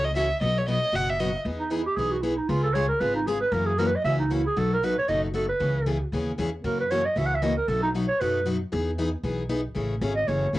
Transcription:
Already playing: C#2
0.05 D#5
0.15 C#3 E3 A3 C#4 F#4 E5
0.41 B1 B2 F#3 B3 D#4 F#4 D#5
0.58 C#5
0.68 B2 F#3 B3 D#4 F#4 D#5
0.92 F#1 B2 F#3 B3 D#4 F#4 F#5
1.10 E5
1.19 B2 F#3 B3 D#4 F#4 D#5
1.45 E2 E3 B3 D#4 G#4
1.59 D#4
1.70 E3 B3 D#4 E4 G#4
1.86 G4
1.97 B1 E3 B3 D#4 G#4
2.12 F#4
2.22 E3 B3 D#4 E4 G#4
2.37 D#4
2.49 C#2 C#3 G#3 B3 F4 G#4
2.63 A4
2.74 C#3 G#3 B3 F4 G#4 C#5
2.88 A#4
3.00 G#1 C#3 G#3 B3 F4 G#4 B4
3.15 D#4
3.27 C#3 G#3 B3 F4 G#4
3.41 B4
3.52 F#2 C#3 E3 A#3 C#4 F#4 A#4
3.66 G#4
3.78 C#3 E3 A#3 C#4 F#4 A#4
3.87 B4
3.96 D#5
4.04 C#2 C#3 E3 A#3 C#4 F#4 E5
4.19 D#4
4.30 C#3 E3 A#3 C#4 E4 F#4
4.47 G#4
4.56 B1 B2 F#3 A3 D#4 F#4 A4
4.74 A#4
4.83 B2 F#3 A3 D#4 F#4 B4
4.98 C#5
5.08 F#1 B2 F#3 A3 D#4 F#4 D#5
5.24 F#4
5.34 B2 F#3 A3 D#4 F#4 A4
5.49 B4
5.60 C#2 C#3 E3 B3 C#4 G#4
5.86 C#3 E3 B3 C#4 G#4
6.12 D#2 C#3 E3 B3 C#4 G#4
6.38 E2 C#3 E3 B3 C#4 G#4
6.64 F#2 C#3 E3 A#3 C#4 F#4 A#4
6.80 B4
6.91 C#3 E3 A#3 C#4 F#4 C#5
7.06 D#5
7.16 C#2 C#3 E3 A#3 C#4 F#4 E5
7.26 F#5
7.35 E5
7.42 C#3 E3 A#3 C#4 F#4 D#5
7.57 A#4
7.68 B1 B2 F#3 A3 D#4 F#4 A4
7.83 D#4
7.95 B2 F#3 A3 D#4 F#4
8.08 C#5
8.20 F#2 B2 F#3 A3 D#4 F#4 B4
8.46 B2 F#3 A3 D#4 F#4
8.72 E2 E3 B3 D#4 G#4
8.98 E3 B3 D#4 G#4
9.23 B1 E3 B3 D#4 G#4
9.49 E3 B3 D#4 G#4
9.75 A1 C#3 E3 A3 C#4 G#4
10.01 G#1 C#3 E3 A3 C#4 G#4
10.16 D#5
10.28 F#1 C#3 E3 A3 C#4 G#4 C#5
10.53 G#1 C#3 E3 A3 C#4 G#4

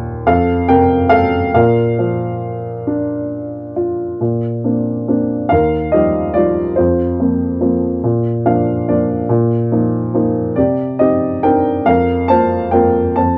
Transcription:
Already playing: D#2 A#2
0.26 F2 A4 F5
0.68 C3 A#4 G5
1.09 A4 F5
1.54 A#2 A#4 F5
1.99 F3
2.87 D4
3.76 F4
4.21 A#2
4.64 A#3 C4 D4
5.08 A#3 C4 D4
5.49 D#2 A#4 F5
5.92 F3 G3 D#4 G4 D#5
6.34 F3 G3 D#4 F4 D5
6.76 F2 F4 C5
7.20 F3 A#3 C4
7.61 F3 A#3 C4
8.04 A#2
8.46 F3 A#3 D4 F5
8.88 F3 A#3 D4 D5
9.29 A#2
9.72 F3 A#3 D#4
10.14 F3 A#3 D#4
10.56 C3 G4 D5
10.99 C4 D#4 G4 D#5
11.43 C4 D4 D#4 A#4 G5
11.86 F2 A#4 F5
12.28 A#3 C4 F4 C5 A5
12.71 A#3 C4 F4 A#4 G5
13.16 F2 C5 A5

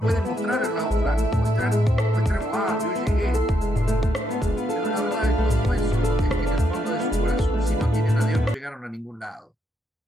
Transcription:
Already playing: A2 E4 B4 E5
0.09 E2 A3, kick, darbuka ka, shaker
0.25 B3, shaker
0.36 G#3, shaker
0.51 C4, darbuka ka, shaker
0.63 A4, darbuka tek, shaker
0.78 A3, darbuka tek, shaker
0.90 A1 G#3 C6, shaker
1.05 A1 D4, darbuka ka
1.17 A3, shaker
1.32 A2 A3, kick, shaker
1.44 A3, shaker
1.59 B3, darbuka tek, darbuka dum, shaker
1.71 G#3, darbuka ka, shaker
1.86 C4, kick, shaker
1.98 A4, cross-stick, shaker
2.13 A3, darbuka ka, shaker
2.25 E1 G#3, kick, shaker
2.40 D4, darbuka tek, shaker
2.53 A3, shaker
2.67 A3, darbuka ka, darbuka tek, shaker
2.80 A3, darbuka tek, shaker
2.95 B3, shaker
3.06 B1 G#3 D4 F4 B4 F5, kick, shaker
3.21 B1 B3, darbuka ka
3.34 A4, shaker
3.49 F1 A3, kick, shaker
3.61 G#3, shaker
3.75 D4, darbuka dum, shaker
3.87 A3, darbuka ka, shaker
4.02 A3, kick, shaker
4.15 A3, cross-stick, shaker
4.29 B3, darbuka ka, shaker
4.41 F1 G#3, kick, darbuka ka, shaker
4.57 B3, shaker
4.69 A4, shaker
4.83 A3, darbuka ka, shaker
4.95 G#3, darbuka tek, shaker
5.11 D4, darbuka tek, shaker
5.23 B1 A3, shaker
5.38 B1 A3, darbuka ka
5.49 A3, darbuka dum, shaker
5.65 F1 B3, kick, shaker
5.77 G#3, shaker
5.92 B3, darbuka tek, darbuka dum, shaker
6.03 A4, darbuka ka, shaker
6.19 A3, kick, shaker
6.31 G#3, kick, cross-stick, shaker
6.46 D4, darbuka ka, shaker
6.58 E2 A3, kick, shaker
6.73 A3, darbuka tek, shaker
6.85 A3, shaker
7.00 B3, darbuka ka, darbuka tek, shaker
7.11 F1 G#3, darbuka tek, shaker
7.27 B3, shaker
7.39 A1 E4 A4 E5, kick, shaker
7.53 A1 A3, darbuka ka
7.66 G#3, shaker
7.81 A2 D4, kick, shaker
7.92 A3, shaker
8.07 A3, darbuka dum, shaker
8.20 A3, darbuka ka, shaker
8.34 B3, kick, shaker
8.47 D4, cross-stick, shaker

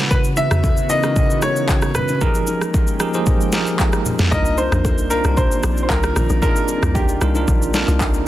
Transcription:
Already playing: C#3 E3 B3 C#4 E4 F#4 B4 F#5
0.11 B4, kick, low conga, shaker
0.24 shaker
0.37 E5, low bongo, shaker
0.51 cross-stick, mid tom, shaker
0.64 kick, high bongo, shaker
0.77 shaker
0.90 C#3 D#4 E4 F#4 A#4 D#5, shaker
1.03 C#3 D#4 E4 F#4 A#4, cross-stick, low bongo, shaker
1.16 kick, low conga, shaker
1.30 shaker
1.42 C#5, cross-stick, high bongo, low bongo, shaker
1.56 shaker
1.69 kick, clap, high bongo, shaker
1.82 cross-stick, shaker
1.95 B4, cross-stick, low conga, shaker
2.08 low bongo, shaker
2.21 F3 G#3 A#3 D#4 G4 G#4 A#4 G5, kick, low conga, shaker
2.35 shaker
2.47 low bongo, shaker
2.61 cross-stick, shaker
2.74 kick, high bongo, shaker
2.87 shaker
3.00 F3 D#4 G4 G#4 A#4, cross-stick, shaker
3.14 F3 D#4 G4 G#4 C5, low bongo, shaker
3.26 kick, low conga, shaker
3.41 shaker
3.52 F3 D#4 G4 G#4 A#4, snare, high bongo, low bongo, shaker
3.67 shaker
3.79 A#5, kick, clap, high bongo, shaker
3.92 cross-stick, shaker
4.06 low conga, shaker
4.19 snare, mid tom, low bongo, shaker
4.31 C2 D#3 C4 D4 D#4 F4 A#4 D5 D#5, kick, low conga, shaker
4.45 shaker
4.58 C5, low bongo, shaker
4.72 A#1, cross-stick, mid tom, shaker
4.85 kick, high bongo, shaker
4.98 C2, shaker
5.10 D4 D#4 F4 A#4 C5, shaker
5.24 C2 D4 D#4 F4 G4, cross-stick, low bongo, shaker
5.37 C5, kick, low conga, shaker
5.52 shaker
5.63 A#1, cross-stick, high bongo, low bongo, shaker
5.77 shaker
5.83 C5
5.89 C2 A#4, kick, clap, high bongo, shaker
6.03 cross-stick, shaker
6.16 A#1, cross-stick, low conga, shaker
6.29 A#1, low bongo, shaker
6.42 D4 D#4 F4 G#4 A#4, kick, low conga, shaker
6.50 A#4
6.56 shaker
6.68 low bongo, shaker
6.83 C2, cross-stick, mid tom, shaker
6.95 G4, kick, high bongo, shaker
7.09 shaker
7.21 C2 D4 D#4 F4 A#4, cross-stick, shaker
7.35 D4 D#4 F4 A#4, low bongo, shaker
7.48 A#1, kick, low conga, shaker
7.62 shaker
7.74 D4 D#4 F4 A#4, snare, high bongo, low bongo, shaker
7.88 C2, shaker
8.00 kick, clap, high bongo, shaker
8.14 shaker

